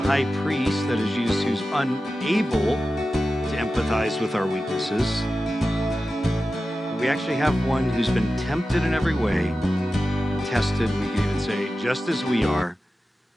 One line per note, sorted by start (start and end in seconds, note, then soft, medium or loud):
0.01 0.50 G2 medium
0.01 0.53 G2 loud
0.01 0.51 D3 medium
0.01 0.51 G3 medium
0.01 0.05 B4 medium
0.01 0.11 C5 medium
0.06 0.51 B3 medium
0.06 2.50 B3 medium
0.06 0.50 D4 medium
0.06 2.50 D4 medium
0.06 2.50 G4 medium
0.06 0.49 G4 medium
0.06 2.50 B4 medium
0.50 0.65 G3 soft
0.50 0.66 B3 medium
0.50 0.66 D4 medium
0.50 0.66 G4 medium
0.65 0.97 G2 medium
0.65 1.14 G2 medium
0.65 0.97 D3 medium
0.65 0.96 G3 loud
0.65 0.98 B3 medium
0.65 0.98 D4 loud
0.65 0.98 G4 medium
0.97 1.26 G3 medium
0.97 1.26 B3 medium
0.97 1.27 D4 medium
0.97 1.27 G4 medium
1.26 1.43 G2 medium
1.26 1.53 G2 medium
1.26 1.43 D3 medium
1.26 1.43 G3 medium
1.26 1.43 B3 medium
1.26 1.44 D4 medium
1.26 1.43 G4 medium
1.44 1.57 G3 soft
1.44 1.58 B3 medium
1.44 1.59 D4 medium
1.44 1.59 G4 medium
1.58 2.05 G3 medium
1.58 2.05 B3 medium
1.58 2.04 D4 medium
1.58 2.03 G4 medium
2.04 2.19 G3 medium
2.04 2.21 B3 medium
2.04 2.21 D4 medium
2.04 2.20 G4 medium
2.20 2.36 G3 medium
2.20 2.36 B3 medium
2.20 2.35 D4 medium
2.20 2.33 G4 medium
2.35 2.50 G3 soft
2.35 2.51 B3 soft
2.35 2.52 D4 medium
2.35 2.51 G4 medium
2.51 3.01 D2 loud
2.51 2.98 D3 medium
2.51 2.98 A3 medium
2.51 4.96 A3 medium
2.51 2.98 D4 medium
2.51 4.97 D4 medium
2.51 2.96 F#4 medium
2.51 4.97 F#4 medium
2.51 4.97 A4 medium
2.97 3.13 A3 soft
2.97 3.13 D4 medium
2.97 3.13 F#4 medium
3.13 3.62 D2 medium
3.13 3.43 D3 medium
3.13 3.44 A3 medium
3.13 3.45 D4 loud
3.13 3.45 F#4 loud
3.44 3.59 D3 medium
3.44 3.60 A3 medium
3.44 3.60 D4 medium
3.44 3.58 F#4 medium
3.59 3.74 A3 soft
3.59 3.74 D4 soft
3.59 3.75 F#4 medium
3.74 4.00 D2 loud
3.74 3.90 D3 medium
3.74 3.91 A3 medium
3.74 3.90 D4 medium
3.74 3.88 F#4 medium
3.89 4.04 A3 soft
3.89 4.06 D4 medium
3.89 4.05 F#4 medium
4.05 4.52 D3 medium
4.05 4.52 A3 medium
4.05 4.51 D4 medium
4.05 4.49 F#4 medium
4.50 4.67 A3 medium
4.50 4.68 D4 medium
4.50 4.67 F#4 medium
4.67 4.83 D3 medium
4.67 4.84 A3 medium
4.67 4.84 D4 medium
4.67 4.82 F#4 medium
4.83 4.98 A3 soft
4.83 5.00 D4 medium
4.83 4.99 F#4 medium
4.98 5.47 A1 loud
4.98 5.45 A2 medium
4.98 5.45 E3 medium
4.98 5.45 A3 medium
4.98 7.45 A3 medium
4.98 5.46 C#4 medium
4.98 7.45 C#4 medium
4.98 5.45 E4 medium
4.98 7.46 E4 medium
4.98 7.45 A4 medium
5.46 5.61 A3 soft
5.46 5.62 C#4 medium
5.46 5.61 E4 medium
5.61 6.09 A1 medium
5.61 5.92 A2 medium
5.61 5.89 E3 loud
5.61 5.90 A3 loud
5.61 5.91 C#4 loud
5.61 5.92 E4 loud
5.90 6.06 E3 medium
5.90 6.07 A3 medium
5.90 6.07 C#4 medium
5.90 6.07 E4 medium
6.08 6.23 A3 soft
6.08 6.24 C#4 medium
6.08 6.23 E4 medium
6.24 6.47 A1 medium
6.24 6.38 A2 medium
6.24 6.39 E3 medium
6.24 6.39 A3 medium
6.24 6.39 C#4 medium
6.24 6.37 E4 medium
6.38 6.52 A3 soft
6.38 6.53 C#4 medium
6.38 6.54 E4 medium
6.52 6.99 E3 medium
6.52 7.00 A3 medium
6.52 7.00 C#4 medium
6.52 6.98 E4 medium
6.99 7.14 A3 soft
6.99 7.16 C#4 medium
6.99 7.15 E4 medium
7.14 7.30 E3 medium
7.14 7.31 A3 medium
7.14 7.31 C#4 medium
7.14 7.29 E4 medium
7.30 7.46 A3 soft
7.30 7.47 C#4 soft
7.30 7.46 E4 medium
7.45 7.95 B1 loud
7.45 7.92 B2 medium
7.45 7.93 F#3 medium
7.45 7.93 B3 medium
7.45 9.92 B3 medium
7.45 9.92 D#4 medium
7.45 7.92 D#4 medium
7.45 9.92 F#4 medium
7.45 7.91 F#4 loud
7.45 9.92 B4 medium
7.92 8.07 B3 soft
7.92 8.07 D#4 medium
7.92 8.07 F#4 medium
8.07 8.55 B1 loud
8.07 8.39 B2 medium
8.07 8.36 F#3 loud
8.07 8.37 B3 medium
8.07 8.39 D#4 loud
8.07 8.39 F#4 loud
8.38 8.69 F#3 medium
8.38 8.70 B3 medium
8.38 8.70 D#4 medium
8.38 8.70 F#4 medium
8.70 8.94 B1 medium
8.70 8.86 B2 medium
8.70 8.86 F#3 medium
8.70 8.86 B3 medium
8.70 8.86 D#4 medium
8.70 8.84 F#4 medium
8.85 9.00 B3 soft
8.85 9.01 D#4 medium
8.85 9.01 F#4 medium
9.00 9.30 C#2 medium
9.00 9.60 F#3 medium
9.00 9.62 B3 medium
9.00 9.64 D#4 medium
9.00 9.64 F#4 medium
9.32 9.60 D#2 medium
9.62 9.91 F#2 medium
9.62 9.78 F#3 medium
9.62 9.78 B3 medium
9.62 9.77 D#4 medium
9.62 9.76 F#4 medium
9.77 9.93 B3 soft
9.77 9.94 D#4 medium
9.77 9.93 F#4 medium
9.92 10.42 G1 loud
9.92 10.40 G2 medium
9.92 10.40 D3 medium
9.92 10.40 G3 medium
9.92 10.40 B3 medium
9.92 12.40 B3 medium
9.92 10.39 D4 loud
9.92 12.40 D4 medium
9.92 10.38 G4 medium
9.92 12.40 G4 medium
9.92 12.41 B4 medium
10.39 10.55 G3 medium
10.39 10.55 B3 medium
10.39 10.56 D4 medium
10.39 10.55 G4 medium
10.55 11.04 G1 loud
10.55 10.86 G2 medium
10.55 10.87 D3 medium
10.55 10.85 G3 loud
10.55 10.85 B3 medium
10.55 10.87 D4 loud
10.55 10.88 G4 medium
10.86 11.02 G3 medium
10.86 11.02 B3 medium
10.86 11.02 D4 medium
10.86 11.00 G4 medium
11.02 11.16 G3 soft
11.02 11.17 B3 medium
11.02 11.16 D4 medium
11.02 11.17 G4 medium
11.16 11.42 G1 medium
11.16 11.33 G2 medium
11.16 11.33 D3 medium
11.16 11.33 G3 medium
11.16 11.33 B3 medium
11.16 11.33 D4 medium
11.16 11.32 G4 medium
11.33 11.48 G3 soft
11.33 11.49 B3 soft
11.33 11.49 D4 medium
11.33 11.49 G4 medium
11.49 12.10 G3 medium
11.49 12.10 B3 medium
11.49 12.11 D4 medium
11.49 12.12 G4 medium
12.11 12.27 G3 medium
12.11 12.26 B3 medium
12.11 12.25 D4 medium
12.11 12.24 G4 medium
12.26 12.41 G3 soft
12.26 12.42 B3 medium
12.26 12.42 D4 medium
12.26 12.42 G4 medium
12.42 12.64 D2 loud
12.42 12.64 D3 medium
12.42 12.64 A3 medium
12.42 12.64 D4 medium
12.42 12.64 F#4 medium
12.42 12.64 A4 medium